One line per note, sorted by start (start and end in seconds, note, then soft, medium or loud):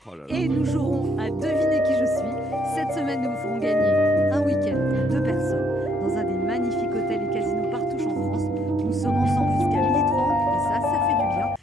0.30 4.66 C2 soft
0.49 0.79 G2 soft
0.67 0.98 D4 soft
0.86 1.16 F4 soft
1.04 1.34 G4 soft
1.24 1.53 A#4 soft
1.42 1.71 D5 soft
1.42 2.17 D#5 soft
1.60 1.90 A#4 soft
1.78 2.08 D5 soft
1.97 2.27 A#4 soft
2.16 2.45 D5 soft
2.16 2.54 F5 soft
2.34 2.63 A#4 soft
2.52 2.82 D5 soft
2.52 2.91 G5 soft
2.72 3.00 A#4 soft
2.89 3.18 D5 soft
2.89 3.61 F5 soft
3.06 3.36 A#4 soft
3.24 3.54 D5 soft
3.44 3.72 G4 soft
3.61 3.90 D4 soft
3.61 4.32 D#5 soft
3.79 4.08 G2 soft
3.97 4.26 D4 soft
4.16 4.45 G2 soft
4.33 4.63 D4 soft
4.33 4.73 D5 soft
4.51 4.70 G2 soft
4.71 9.00 C2 soft
4.71 5.09 C5 soft
4.90 5.20 G2 soft
5.09 5.40 D#4 soft
5.09 5.88 C5 soft
5.29 5.60 F4 soft
5.49 5.79 G4 soft
5.69 5.98 A#4 soft
5.86 6.16 G4 soft
5.86 8.68 F5 soft
6.06 6.34 F4 soft
6.24 6.51 G4 soft
6.41 6.68 F4 soft
6.58 6.85 G4 soft
6.75 7.03 F4 soft
6.93 7.21 G4 soft
7.11 7.38 F4 soft
7.28 7.56 G4 soft
7.46 7.74 F4 soft
7.64 7.91 G4 soft
7.81 8.08 F4 soft
7.98 8.26 D#4 soft
8.16 8.43 G2 soft
8.33 8.61 D#4 soft
8.50 8.78 G2 soft
8.68 8.97 D#4 soft
8.86 9.04 G2 soft
9.03 11.56 G1 soft
9.03 9.76 G5 medium
9.21 9.51 D2 soft
9.40 9.69 D4 soft
9.59 9.87 F4 soft
9.75 10.05 C5 soft
9.75 10.13 A5 medium
9.94 10.22 D5 soft
10.11 10.40 C5 soft
10.11 10.85 A#5 medium
10.30 10.58 F5 soft
10.47 10.76 D5 soft
10.65 10.94 F5 soft
10.83 11.13 D5 soft
10.83 11.21 A5 medium
11.01 11.31 F5 soft
11.19 11.49 D5 soft
11.19 11.56 G5 medium
11.37 11.56 F5 soft